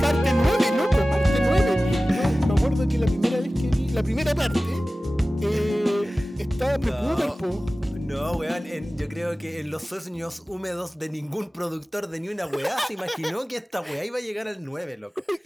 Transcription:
Already playing: fingered electric bass D#2, tine electric piano F#3 A#3 C#4 F4, string section G#4 G#5, alto saxophone A#4
0.12 snare, shaker
0.23 alto saxophone C#5, closed hi-hat
0.29 alto saxophone C5
0.44 kick, shaker
0.60 snare, closed hi-hat, shaker
0.79 shaker
0.92 fingered electric bass C#2, alto saxophone C#5, kick, closed hi-hat, shaker
1.12 shaker
1.24 fingered electric bass G#1, tine electric piano F#3 A#3 C#4 D#4, string section F#4 F#5, kick, closed hi-hat, shaker
1.43 shaker
1.57 tine electric piano F#3 A#3 C#4 D#4, muted fingered electric bass stroke, kick, closed hi-hat, shaker
1.76 fingered electric bass A#1, shaker
1.91 fingered electric bass G#1, snare, shaker
2.09 high tom, shaker
2.22 fingered electric bass D2, tine electric piano F#3 A#3 C#4 D#4, mid tom, shaker
2.41 floor tom, shaker
2.55 fingered electric bass C#2, tine electric piano F3 G#3 C4 D#4, kick, closed hi-hat, shaker
2.75 closed hi-hat, shaker
2.90 closed hi-hat
3.05 tine electric piano F3 G#3 C4 F4, kick, closed hi-hat, shaker
3.22 snare, closed hi-hat, shaker
3.40 shaker
3.55 fingered electric bass C2, closed hi-hat, shaker
3.73 kick, closed hi-hat, shaker
3.88 closed hi-hat, shaker
4.05 shaker
4.21 fingered electric bass C2, closed hi-hat, shaker
4.39 celesta F6, closed hi-hat, shaker
4.52 fingered electric bass F2, tine electric piano D#4 G#4, snare, closed hi-hat, shaker
4.57 celesta C#6
4.71 tine electric piano F4 C5, celesta C6, closed hi-hat, shaker
4.87 tine electric piano F4 A#4, closed hi-hat, shaker
5.04 fingered electric bass C#2, tine electric piano D#4 G#4, closed hi-hat, shaker
5.18 fingered electric bass D#2, tine electric piano F#3 A#3 C#4 F4, kick, closed hi-hat, shaker
5.37 closed hi-hat, shaker
5.52 closed hi-hat
5.68 tine electric piano F#3 A#3 C#4 F4, closed hi-hat, shaker
5.85 snare, closed hi-hat, shaker
6.04 shaker
6.17 muted fingered electric bass stroke, kick, open hi-hat, shaker
6.36 fingered electric bass C#2, closed hi-hat, shaker
6.51 kick, closed hi-hat, shaker
6.69 shaker
6.84 fingered electric bass C#2, kick, closed hi-hat, shaker
7.02 closed hi-hat, shaker
7.17 snare, closed hi-hat, shaker
7.35 closed hi-hat, shaker
7.48 fingered electric bass A1, tine electric piano F#3 A#3 C#4 F4, closed hi-hat, shaker
7.67 kick, closed hi-hat, shaker
7.81 fingered electric bass G#1, tine electric piano F#3 A#3 C4 D#4, kick, closed hi-hat
8.01 closed hi-hat
8.16 closed hi-hat
8.32 tine electric piano F#3 A#3 C4 D#4, kick, closed hi-hat
8.49 snare, closed hi-hat
8.67 closed hi-hat
8.81 fingered electric bass G#1, open hi-hat
8.99 fingered electric bass G#2, kick, closed hi-hat
9.15 closed hi-hat
9.34 closed hi-hat
9.48 fingered electric bass F#2, closed hi-hat
9.67 closed hi-hat
9.81 snare, closed hi-hat
10.12 fingered electric bass E2, tine electric piano F#3 A#3 C4 D#4, closed hi-hat
10.33 closed hi-hat
10.45 fingered electric bass D#2, tine electric piano F#3 A#3 C#4 F4, kick, closed hi-hat
10.66 snare
10.80 closed hi-hat
10.97 tine electric piano F#3 A#3 C#4 F4, closed hi-hat
11.13 snare, closed hi-hat
11.45 fingered electric bass C#2, closed hi-hat
11.63 closed hi-hat
11.78 kick, closed hi-hat
11.96 closed hi-hat
12.11 fingered electric bass C#2, kick, closed hi-hat
12.29 closed hi-hat
12.45 snare
12.61 high tom
12.75 fingered electric bass E2, tine electric piano F#3 A#3 C#4 F4, mid tom
12.94 floor tom

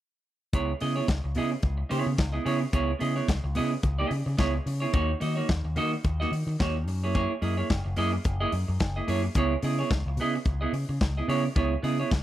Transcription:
0.53 picked electric bass C#2, clean electric guitar B3 E4 G#4 C#5, kick, closed hi-hat
0.80 picked electric bass C#3, clean electric guitar B3 E4 G#4 D#5, open hi-hat
0.96 clean electric guitar B3 E4 G#4 C#5
1.08 picked electric bass C#2, muted clean electric guitar stroke, kick, snare, closed hi-hat
1.24 picked electric bass C#2, muted clean electric guitar stroke
1.35 picked electric bass C#3, clean electric guitar B3 E4 G#4 D#5, open hi-hat
1.52 muted clean electric guitar stroke
1.63 picked electric bass C#2, muted clean electric guitar stroke, kick, closed hi-hat
1.78 muted clean electric guitar stroke
1.89 picked electric bass C#3, clean electric guitar B3 E4 G#4 C#5, open hi-hat
2.06 picked electric bass C#3, muted clean electric guitar stroke
2.18 picked electric bass C#2, muted clean electric guitar stroke, kick, snare, closed hi-hat
2.32 clean electric guitar B3 E4 G#4 D#5
2.45 picked electric bass C#3, clean electric guitar B3 E4 G#4 C#5, open hi-hat
2.60 muted clean electric guitar stroke
2.73 picked electric bass C#2, clean electric guitar B3 E4 G#4 C#5, kick, closed hi-hat
2.99 picked electric bass C#3, clean electric guitar B3 E4 G#4 D#5, open hi-hat
3.16 clean electric guitar B3 E4 G#4 C#5
3.28 picked electric bass C#2, muted clean electric guitar stroke, kick, snare, closed hi-hat
3.44 picked electric bass C#2, muted clean electric guitar stroke
3.55 picked electric bass C#3, clean electric guitar B3 E4 G#4 D#5, open hi-hat
3.73 muted clean electric guitar stroke
3.83 picked electric bass C#2, muted clean electric guitar stroke, kick, closed hi-hat
3.99 clean electric guitar B3 E4 G#4 D#5
4.11 picked electric bass C#3, muted clean electric guitar stroke, open hi-hat
4.26 picked electric bass C#3, muted clean electric guitar stroke
4.37 picked electric bass C#2, clean electric guitar B3 E4 G#4 C#5, kick, snare, closed hi-hat
4.54 muted clean electric guitar stroke
4.66 picked electric bass C#3, muted clean electric guitar stroke, open hi-hat
4.80 clean electric guitar B3 E4 G#4 C#5
4.93 picked electric bass D#2, clean electric guitar A#3 D#4 F#4 C#5, kick, closed hi-hat
5.20 picked electric bass D#3, clean electric guitar A#3 D#4 F#4 D#5, open hi-hat
5.36 clean electric guitar A#3 D#4 F#4 C#5
5.49 picked electric bass D#2, muted clean electric guitar stroke, kick, snare, closed hi-hat
5.64 picked electric bass D#2, muted clean electric guitar stroke
5.76 picked electric bass D#3, clean electric guitar A#3 D#4 F#4 D#5, open hi-hat
5.93 muted clean electric guitar stroke
6.04 picked electric bass D#2, muted clean electric guitar stroke, kick, closed hi-hat
6.20 clean electric guitar A#3 D#4 F#4 D#5, snare
6.32 picked electric bass D#3, muted clean electric guitar stroke, open hi-hat
6.47 picked electric bass D#3, muted clean electric guitar stroke
6.59 picked electric bass D#2, clean electric guitar A#3 D#4 F#4 C#5, kick, snare, closed hi-hat
6.76 muted clean electric guitar stroke
6.87 picked electric bass F#2, muted clean electric guitar stroke, open hi-hat
7.04 clean electric guitar A#3 E4 G#4 C#5
7.14 clean electric guitar A#3 E4 G#4 C#5, kick, closed hi-hat
7.42 picked electric bass F#2, clean electric guitar A#3 E4 G#4 D#5, open hi-hat
7.57 clean electric guitar A#3 E4 G#4 C#5
7.70 picked electric bass F#1, muted clean electric guitar stroke, kick, snare, closed hi-hat
7.85 picked electric bass F#1, muted clean electric guitar stroke
7.96 picked electric bass F#2, clean electric guitar A#3 E4 G#4 D#5, open hi-hat
8.12 muted clean electric guitar stroke
8.24 picked electric bass F#1, muted clean electric guitar stroke, kick, closed hi-hat
8.40 clean electric guitar A#3 E4 G#4 D#5
8.52 picked electric bass F#2, muted clean electric guitar stroke, open hi-hat
8.68 picked electric bass F#2, muted clean electric guitar stroke
8.79 picked electric bass F#1, muted clean electric guitar stroke, kick, snare, closed hi-hat
8.96 clean electric guitar A#3 E4 G#4 D#5
9.07 picked electric bass F#2, clean electric guitar A#3 E4 G#4 C#5, open hi-hat
9.23 muted clean electric guitar stroke
9.35 picked electric bass C#2, clean electric guitar B3 E4 G#4 C#5, kick, closed hi-hat
9.63 picked electric bass C#3, clean electric guitar B3 E4 G#4 D#5, open hi-hat
9.79 clean electric guitar B3 E4 G#4 C#5
9.91 picked electric bass C#2, kick, snare, closed hi-hat
10.06 picked electric bass C#2, muted clean electric guitar stroke
10.17 picked electric bass C#3, clean electric guitar B3 E4 G#4, open hi-hat
10.21 clean electric guitar D#5
10.35 muted clean electric guitar stroke
10.45 picked electric bass C#2, muted clean electric guitar stroke, kick, closed hi-hat
10.61 clean electric guitar B3 E4 G#4 D#5
10.73 picked electric bass C#3, muted clean electric guitar stroke, open hi-hat
10.89 picked electric bass C#3, muted clean electric guitar stroke
11.01 picked electric bass C#2, muted clean electric guitar stroke, kick, snare, closed hi-hat
11.17 clean electric guitar B3 E4 G#4 D#5
11.28 picked electric bass C#3, clean electric guitar B3 E4 G#4 C#5, open hi-hat
11.45 muted clean electric guitar stroke
11.56 picked electric bass C#2, clean electric guitar B3 E4 G#4 C#5, kick, closed hi-hat
11.83 picked electric bass C#3, clean electric guitar B3 E4 G#4 D#5, open hi-hat
12.00 clean electric guitar B3 E4 G#4 C#5
12.11 picked electric bass C#2, muted clean electric guitar stroke, kick, snare, closed hi-hat

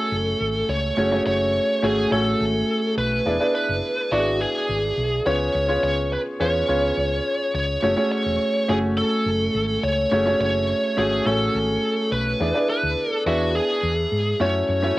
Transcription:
Already playing: grand piano A3 C#4 F#4 G#4 C#5 G#5, lead electric guitar A4
0.12 fingered electric bass F#1
0.40 fingered electric bass G#1
0.69 fingered electric bass C#2, lead electric guitar C#5
0.97 fingered electric bass F#1, grand piano A3 C#4 F#4 G#4 C#5
1.11 grand piano A3 C#4 F#4 G#4 C#5
1.26 fingered electric bass F#1, lead electric guitar C#5
1.82 fingered electric bass G#1, grand piano A3 C#4 F#4 G#4 C#5, lead electric guitar G#4
2.11 fingered electric bass A1, grand piano A3 C#4 F#4 C#5 G#5, lead electric guitar A4
2.40 fingered electric bass G#1
2.97 fingered electric bass B1, lead electric guitar B4
3.25 fingered electric bass E1, grand piano B3 D4 E4 G#4 D5
3.40 grand piano B3 D4 E4 G#4 D5
3.55 lead electric guitar B4
3.69 fingered electric bass F#1
4.11 fingered electric bass G#1, grand piano B3 D4 E4 F#4 D5, lead electric guitar F#4
4.19 grand piano G#4
4.41 lead electric guitar G#4
4.69 fingered electric bass G#1
4.97 fingered electric bass B1
5.25 fingered electric bass C#2, grand piano B3 C#4 F4 G#4 C#5, lead electric guitar C#5
5.55 fingered electric bass C#2
5.68 grand piano B3 C#4 F4 G#4 C#5
5.83 fingered electric bass C#2, lead electric guitar C#5
6.12 lead electric guitar B4
6.40 fingered electric bass E2, grand piano B3 C#4 F4 G#4 C#5, lead electric guitar C#5
6.68 fingered electric bass C#2, grand piano B3 C#4 F4 G#4 C#5
6.97 fingered electric bass C#2
7.54 fingered electric bass C#2, lead electric guitar C#5
7.83 fingered electric bass F#1, grand piano A3 C#4 F#4 G#4 C#5
7.97 grand piano A3 C#4 F#4 G#4 C#5
8.12 lead electric guitar C#5
8.26 fingered electric bass E1
8.68 fingered electric bass F#1, grand piano A3 C#4 F#4 C#5 G#5, lead electric guitar G#4
8.97 lead electric guitar A4
9.26 fingered electric bass F#1
9.54 fingered electric bass G#1
9.83 fingered electric bass C#2, lead electric guitar C#5
10.11 fingered electric bass F#1, grand piano A3 C#4 F#4 G#4 C#5
10.26 grand piano A3 C#4 F#4 G#4 C#5
10.40 fingered electric bass F#1, lead electric guitar C#5
10.97 fingered electric bass G#1, grand piano A3 C#4 F#4 G#4 C#5, lead electric guitar G#4
11.26 fingered electric bass A1, grand piano A3 C#4 F#4 C#5 G#5, lead electric guitar A4
11.54 fingered electric bass G#1
12.12 fingered electric bass B1, lead electric guitar B4
12.40 fingered electric bass E2, grand piano B3 D4 E4 G#4 D5
12.54 grand piano B3 D4 E4 G#4 D5
12.69 lead electric guitar B4
12.83 fingered electric bass D2
13.10 lead electric guitar A4
13.26 fingered electric bass E2, grand piano B3 D4 E4 G#4 E5, lead electric guitar F#4
13.55 lead electric guitar G#4
13.83 fingered electric bass E2
14.12 fingered electric bass G#2
14.40 fingered electric bass F#2, grand piano A3 C#4 E4 F#4 C#5, lead electric guitar C#5
14.69 fingered electric bass F#2
14.82 grand piano A3 C#4 E4 F#4 C#5

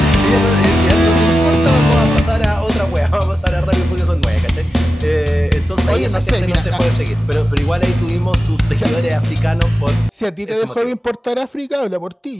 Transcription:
Already playing: picked electric bass D2, overdriven electric guitar D3 A3 D4
0.14 picked electric bass G1, overdriven electric guitar G2 D3 G3, kick, ride
0.39 ride
0.64 picked electric bass E1, overdriven electric guitar E2 B2 E3, snare, ride
0.90 picked electric bass E2, overdriven electric guitar E3 B3 E4, kick, ride
1.16 snare
1.28 snare
1.54 high tom
1.67 picked electric bass D2, overdriven electric guitar D3 A3 D4, mid tom
1.93 floor tom
2.06 floor tom
2.18 picked electric bass E1, kick, closed hi-hat
2.44 picked electric bass E1, kick, closed hi-hat
2.69 picked electric bass E1, snare, closed hi-hat
2.94 picked electric bass E1, closed hi-hat
3.20 picked electric bass E1, closed hi-hat
3.46 picked electric bass D2, kick, closed hi-hat
3.72 picked electric bass E1, snare, closed hi-hat
3.97 picked electric bass E1, closed hi-hat
4.23 picked electric bass E1, kick, closed hi-hat
4.36 snare
4.49 picked electric bass E1, kick, closed hi-hat
4.75 picked electric bass E1, snare, closed hi-hat
5.00 picked electric bass E1, closed hi-hat
5.26 picked electric bass E1, closed hi-hat
5.52 picked electric bass E1, kick, closed hi-hat
5.78 picked electric bass E1, snare, closed hi-hat
6.03 picked electric bass G#1, closed hi-hat
6.29 picked electric bass A1, kick, closed hi-hat
6.55 picked electric bass A1, kick, closed hi-hat
6.80 picked electric bass A1, snare, closed hi-hat
7.06 picked electric bass A1, closed hi-hat
7.31 picked electric bass A1, closed hi-hat
7.57 picked electric bass F#1, kick, closed hi-hat
7.82 picked electric bass A1, snare, closed hi-hat
8.09 picked electric bass A1, closed hi-hat
8.34 picked electric bass A1, kick, closed hi-hat
8.59 picked electric bass A1, kick, closed hi-hat
8.84 picked electric bass A1, snare, closed hi-hat
9.09 picked electric bass A1, closed hi-hat
9.23 snare
9.36 picked electric bass A1, closed hi-hat
9.61 picked electric bass A1, kick, closed hi-hat
9.87 picked electric bass A1, snare

